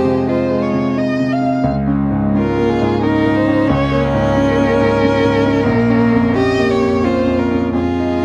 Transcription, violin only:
0.00 0.20 C5 medium
0.28 0.64 C5 medium
0.62 0.99 C#5 medium
0.98 1.34 D#5 medium
1.32 1.66 F5 medium
2.36 2.71 A#4 medium
2.70 3.04 G#4 medium
3.03 3.37 A#4 medium
3.36 3.70 C5 medium
3.69 4.05 C#5 medium
4.03 6.36 A#4 medium
6.37 6.72 D#5 medium
6.71 7.07 C#5 medium
7.05 7.40 C5 medium
7.39 7.74 A#4 medium
7.75 8.25 G#4 medium

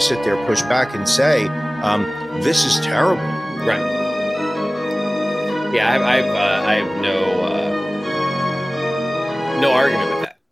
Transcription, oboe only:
0.00 0.49 B4 medium
0.48 0.93 G#4 medium
0.93 1.82 D#4 medium
1.85 2.27 A#4 medium
2.32 2.53 B4 soft
2.54 2.77 G#4 soft
2.75 2.98 A#4 soft
2.97 3.20 B4 soft
3.18 3.59 C#5 medium
3.57 4.37 D#5 medium
4.35 4.54 E5 medium
4.55 4.77 C#5 medium
4.75 5.52 D#5 medium
5.50 5.86 B4 medium
5.86 6.62 D#5 medium
6.60 6.80 C#5 medium
6.78 7.00 A#4 medium
6.98 7.35 B4 medium
8.04 8.76 C#5 medium
8.75 9.31 D#5 medium
9.30 9.49 B4 medium
9.48 10.20 C#5 medium
10.20 10.25 A#4 loud

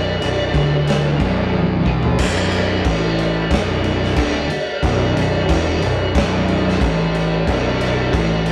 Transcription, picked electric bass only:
0.00 0.17 B0 medium
0.22 0.52 B0 medium
0.54 1.16 D1 medium
1.20 1.82 B0 loud
1.85 2.17 B1 medium
2.19 2.81 B0 loud
2.85 3.47 A1 loud
3.51 4.13 B0 medium
4.16 4.47 D1 medium
4.50 muted picked electric bass stroke soft
4.83 5.14 B0 loud
5.16 5.47 B0 medium
5.49 5.80 E1 medium
5.81 6.12 B0 medium
6.15 6.77 B0 loud
6.81 7.43 A1 loud
7.47 8.09 B0 loud
8.13 8.52 A1 loud

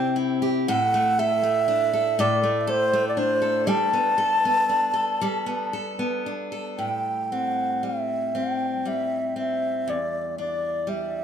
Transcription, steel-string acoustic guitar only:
0.00 0.67 C3 medium
0.00 0.77 C4 medium
0.00 0.15 E4 medium
0.00 0.41 G4 medium
0.16 0.77 E4 medium
0.42 0.67 G4 medium
0.68 2.18 A2 medium
0.68 1.19 A4 medium
0.94 1.43 A3 medium
1.19 1.93 A4 medium
1.43 2.43 A3 medium
1.68 3.16 D4 medium
1.93 2.19 A4 medium
2.19 3.76 A2 medium
2.19 2.67 A4 medium
2.43 2.93 A3 medium
2.67 3.41 A4 medium
2.93 3.93 A3 medium
3.17 4.69 D4 medium
3.42 3.67 A4 medium
3.67 5.21 G3 medium
3.67 4.17 A4 medium
3.93 4.43 B3 medium
4.18 4.93 A4 medium
4.45 5.45 B3 medium
4.69 6.25 D4 medium
4.94 5.22 A4 medium
5.21 7.83 G3 medium
5.21 5.73 A4 medium
5.46 5.98 B3 medium
5.73 6.51 A4 medium
5.99 6.89 B3 medium
6.26 6.89 D4 soft
6.52 7.86 A4 medium
6.79 9.87 A2 medium
7.32 8.34 C4 soft
7.83 8.85 G3 soft
8.35 9.35 C4 soft
8.85 10.87 G3 soft
9.36 9.97 C4 soft
9.88 11.23 E2 medium
10.38 11.23 D4 soft
10.87 11.23 G3 soft

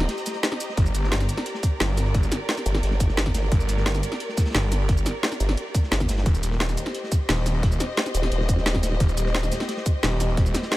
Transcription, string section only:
0.00 6.25 G4 medium
0.00 1.82 C5 medium
0.00 0.77 D#5 medium
0.00 6.26 A#5 medium
0.86 6.26 D5 medium
1.12 6.98 A#4 medium
6.26 10.76 G4 medium
6.53 10.76 C5 medium
6.59 10.76 D#5 medium

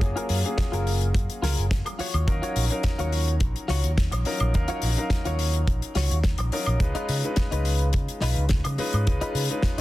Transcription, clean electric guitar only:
0.16 0.37 F4 loud
0.16 0.37 G#4 medium
0.16 0.38 A#4 loud
0.57 muted clean electric guitar stroke soft
0.72 1.08 F4 medium
0.72 1.08 G#4 medium
0.72 1.08 A#4 medium
1.42 1.64 F4 loud
1.42 1.65 G#4 loud
1.42 1.65 A#4 loud
1.85 muted clean electric guitar stroke medium
1.99 2.33 F4 medium
1.99 2.34 F#4 medium
1.99 2.34 C#5 loud
2.42 2.63 F4 loud
2.42 2.64 F#4 loud
2.42 2.64 C#5 loud
2.84 muted clean electric guitar stroke soft
2.99 3.34 F4 medium
2.99 3.34 F#4 medium
2.99 3.35 C#5 medium
3.68 3.90 F4 loud
3.68 3.91 F#4 medium
3.68 3.91 C#5 loud
4.12 muted clean electric guitar stroke medium
4.25 muted clean electric guitar stroke soft
4.68 4.90 F4 loud
4.68 4.90 F#4 medium
4.68 4.90 C#5 loud
5.11 muted clean electric guitar stroke soft
5.25 5.61 F4 medium
5.25 5.61 F#4 medium
5.25 5.61 C#5 medium
5.95 6.17 F4 loud
5.95 6.18 F#4 loud
5.95 6.18 C#5 loud
6.39 muted clean electric guitar stroke medium
6.52 muted clean electric guitar stroke soft
6.95 7.16 D#4 loud
6.95 7.17 F4 loud
6.95 7.17 B4 loud
7.37 muted clean electric guitar stroke soft
7.51 7.87 D#4 medium
7.51 7.87 F4 medium
7.51 7.88 B4 medium
8.22 8.44 D#4 loud
8.22 8.44 F4 loud
8.22 8.44 B4 loud
8.65 muted clean electric guitar stroke medium
8.78 muted clean electric guitar stroke soft
9.21 9.42 D#4 loud
9.21 9.43 F4 loud
9.21 9.43 B4 loud
9.63 muted clean electric guitar stroke soft

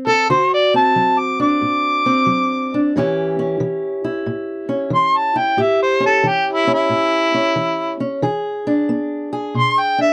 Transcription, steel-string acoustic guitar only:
0.00 0.25 F#3 medium
0.00 0.27 C4 soft
0.07 0.30 A4 medium
0.30 0.91 D3 medium
0.30 2.94 F#4 medium
0.74 2.05 C4 medium
0.96 1.57 F#3 medium
1.40 2.72 D4 medium
1.62 2.23 A2 medium
2.06 2.92 C4 medium
2.26 2.89 F#3 medium
2.74 2.93 D4 soft
2.96 3.56 A2 medium
2.96 3.60 E3 medium
2.96 3.39 C#4 medium
2.96 4.04 E4 medium
2.96 5.57 G4 medium
3.39 4.68 C#4 medium
3.60 4.22 E3 medium
4.04 5.35 E4 medium
4.26 4.88 A2 medium
4.69 5.55 C#4 medium
4.90 5.53 E3 medium
5.36 8.66 E4 medium
5.57 6.19 A2 medium
5.57 8.20 G4 medium
6.00 6.66 C#4 medium
6.24 6.86 E3 medium
6.67 7.33 C#4 medium
6.89 7.52 A2 medium
7.34 7.99 C#4 medium
7.56 8.18 E3 medium
8.00 8.20 C#4 soft
8.22 8.84 E3 medium
8.22 9.32 G#4 medium
8.67 9.97 D4 medium
8.89 9.51 B3 medium
9.33 10.12 G#4 medium
9.54 10.12 B2 medium
9.98 10.12 D4 soft

